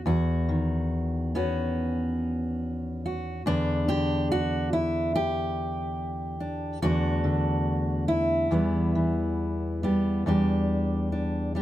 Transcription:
0.00 1.35 B3 soft
0.06 3.45 E2 medium
0.06 1.34 F#4 medium
0.49 3.41 D#3 medium
1.35 3.41 B3 medium
1.35 3.42 C#4 medium
1.35 3.04 F#4 medium
3.06 3.42 F#4 medium
3.46 6.81 E2 medium
3.46 3.87 D3 medium
3.46 6.78 B3 medium
3.46 4.73 D4 loud
3.88 6.82 D3 medium
3.88 4.30 G4 loud
4.32 4.73 F#4 loud
4.73 5.15 E4 medium
5.16 6.82 G4 loud
6.40 6.77 D4 soft
6.82 8.50 E2 medium
6.82 7.23 D3 soft
6.82 8.47 A3 medium
6.82 8.47 D4 medium
6.82 8.08 F#4 loud
7.24 8.51 D3 medium
8.08 9.84 E4 medium
8.51 10.25 E2 medium
8.51 8.94 E3 soft
8.51 9.82 G3 soft
8.51 9.83 B3 soft
8.95 10.21 E3 medium
9.83 10.26 G3 soft
9.83 10.27 B3 soft
9.83 10.22 G4 soft
10.26 11.62 E2 medium
10.26 11.54 G3 medium
10.26 11.12 D4 medium
10.26 11.55 G4 medium
11.12 11.55 D4 soft
11.55 11.62 G3 soft
11.55 11.62 D4 soft
11.55 11.62 G4 medium

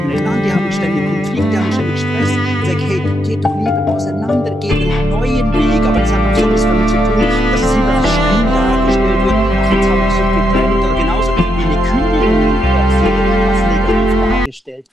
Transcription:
0.00 1.33 F2 soft
0.00 0.13 D3 soft
0.00 0.15 F3 medium
0.00 0.55 F3 soft
0.13 0.94 D3 soft
0.13 1.37 G3 medium
0.55 1.35 F3 soft
0.96 1.36 D3 soft
1.37 2.18 G2 soft
1.37 1.73 A3 medium
1.72 1.80 C4 medium
1.79 2.60 D3 soft
1.79 3.04 B3 medium
2.20 3.02 G2 soft
2.62 3.43 D3 soft
3.04 3.85 G2 soft
3.45 4.27 D3 soft
3.45 3.65 G5 soft
3.66 3.85 F5 medium
3.87 4.68 G2 soft
3.87 4.26 E5 soft
4.28 4.68 D3 soft
4.28 4.68 D5 soft
4.69 5.29 D1 medium
4.69 5.53 D3 medium
4.69 8.00 D3 medium
4.69 5.51 A3 medium
4.69 5.53 D4 medium
4.69 5.53 F4 medium
4.69 5.54 A4 medium
4.69 8.01 A4 medium
4.69 8.01 D5 medium
4.69 8.01 F5 medium
4.69 8.01 D6 medium
5.33 5.92 D1 medium
5.52 5.95 A3 soft
5.52 6.34 A3 soft
5.52 5.99 A3 medium
5.52 5.95 D4 medium
5.52 6.35 D4 soft
5.52 6.35 F4 soft
5.52 5.95 F4 soft
5.52 5.93 A4 medium
5.94 6.34 A1 medium
5.94 6.39 G3 medium
5.94 6.36 D4 soft
5.94 6.36 F4 soft
5.94 6.36 A4 medium
6.36 7.58 D1 medium
6.36 7.20 D3 medium
6.36 7.18 A3 medium
6.36 7.18 A3 soft
6.36 7.20 A3 medium
6.36 7.19 D4 medium
6.36 7.18 D4 soft
6.36 7.18 F4 soft
6.36 7.20 F4 medium
6.36 7.21 A4 medium
7.19 8.03 A3 medium
7.19 8.01 A3 soft
7.19 7.64 B3 medium
7.19 8.01 D4 soft
7.19 8.04 D4 soft
7.19 8.01 F4 soft
7.19 8.04 F4 medium
7.19 8.05 A4 medium
7.62 8.01 D1 medium
7.62 8.05 C4 medium
8.03 8.62 E1 medium
8.03 8.87 E3 medium
8.03 11.33 E3 medium
8.03 8.86 G3 medium
8.03 8.87 C4 medium
8.03 8.46 D4 medium
8.03 8.87 E4 medium
8.03 11.34 G4 medium
8.03 8.89 G4 medium
8.03 11.34 C5 medium
8.03 11.34 E5 medium
8.03 14.46 C6 medium
8.46 8.89 C4 medium
8.67 9.25 E1 medium
8.86 9.28 G3 soft
8.86 9.30 G3 medium
8.86 9.68 C4 soft
8.86 9.29 C4 medium
8.86 9.68 E4 soft
8.86 9.28 E4 medium
8.86 9.68 G4 soft
8.86 9.27 G4 medium
9.28 9.68 G1 medium
9.28 9.49 A3 medium
9.28 9.70 C4 soft
9.28 9.70 E4 soft
9.28 9.70 G4 medium
9.50 10.92 G3 medium
9.70 10.92 E1 loud
9.70 10.54 E3 medium
9.70 10.52 G3 medium
9.70 10.52 C4 soft
9.70 10.54 C4 medium
9.70 10.52 E4 soft
9.70 10.54 E4 medium
9.70 10.52 G4 medium
9.70 10.55 G4 medium
10.53 10.95 G3 medium
10.53 10.96 C4 medium
10.53 11.35 C4 soft
10.53 11.35 E4 soft
10.53 10.95 E4 medium
10.53 11.35 G4 soft
10.53 10.94 G4 medium
10.95 11.34 E1 medium
10.95 11.36 C4 soft
10.95 11.37 E4 soft
10.95 11.37 G4 soft
11.36 11.96 F1 medium
11.36 12.20 F3 medium
11.36 14.46 F3 medium
11.36 12.18 A3 medium
11.36 12.20 C4 medium
11.36 12.21 F4 medium
11.36 12.22 G4 medium
11.36 14.46 A4 medium
11.36 14.46 F5 medium
11.36 14.46 G5 medium
12.00 12.58 F1 medium
12.20 12.62 A3 medium
12.20 12.60 A3 medium
12.20 12.62 C4 medium
12.20 13.02 F4 soft
12.20 12.61 F4 medium
12.20 13.02 G4 soft
12.20 12.60 G4 medium
12.20 13.02 A4 soft
12.61 13.01 C2 medium
12.61 13.84 G3 medium
12.61 13.03 C4 soft
12.61 13.04 F4 soft
12.61 13.03 G4 medium
13.03 14.25 F1 medium
13.03 13.87 F3 medium
13.03 13.85 A3 medium
13.03 13.88 C4 medium
13.03 13.85 F4 soft
13.03 13.87 F4 medium
13.03 13.85 G4 soft
13.03 13.89 G4 medium
13.03 13.85 A4 soft
13.86 14.46 A3 medium
13.86 14.32 A3 medium
13.86 14.46 F4 soft
13.86 14.46 F4 medium
13.86 14.46 G4 soft
13.86 14.46 G4 medium
13.86 14.46 A4 medium
14.29 14.46 F1 medium
14.29 14.46 B3 medium

